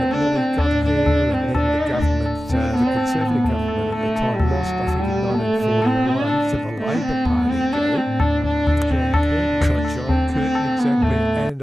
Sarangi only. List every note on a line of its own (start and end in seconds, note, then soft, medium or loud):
0.00 0.14 C4 medium
0.12 0.37 D4 medium
0.36 0.61 C4 medium
0.60 0.83 D4 medium
0.84 1.34 D4 medium
1.32 1.55 C4 medium
1.55 2.22 D4 medium
2.51 2.73 C4 medium
2.74 2.85 B3 medium
2.85 3.24 C4 medium
3.23 3.39 B3 medium
3.39 3.49 B3 medium
3.48 3.94 A3 medium
3.95 4.35 A3 medium
4.34 4.44 G3 medium
4.43 4.92 F#3 medium
4.90 5.32 G3 medium
5.30 5.39 B3 medium
5.38 5.60 A3 medium
5.61 5.87 A3 medium
5.85 6.10 C4 medium
6.09 6.55 D4 medium
6.79 6.96 A3 medium
6.95 7.04 D4 medium
7.02 7.27 C4 medium
7.25 7.51 B3 medium
7.49 7.74 C4 medium
7.73 7.98 D4 medium
7.96 8.22 C4 medium
8.20 8.43 D4 medium
8.44 8.93 D4 medium
8.91 9.16 C4 medium
9.14 9.85 D4 medium
10.08 10.30 C4 medium
10.32 10.81 C4 medium
10.79 11.04 B3 medium
11.02 11.49 A3 medium